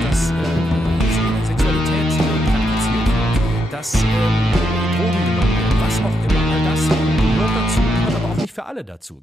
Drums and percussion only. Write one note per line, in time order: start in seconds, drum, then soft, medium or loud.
0.12 kick loud
0.43 snare medium
0.56 high tom medium
0.71 mid tom medium
0.85 floor tom medium
1.01 kick loud
1.01 splash medium
1.01 crash medium
1.60 kick loud
1.60 crash medium
2.18 snare loud
2.18 crash medium
2.48 kick medium
2.77 crash medium
3.06 kick loud
3.36 kick loud
3.36 crash medium
3.95 kick loud
3.95 crash medium
4.53 kick loud
4.53 snare loud
4.53 crash medium
5.13 crash medium
5.42 kick loud
5.71 kick loud
5.71 crash medium
6.30 kick loud
6.30 crash medium
6.89 snare loud
6.89 crash medium
7.18 kick loud
7.48 crash medium
7.77 kick loud
8.09 snare medium
8.38 snare medium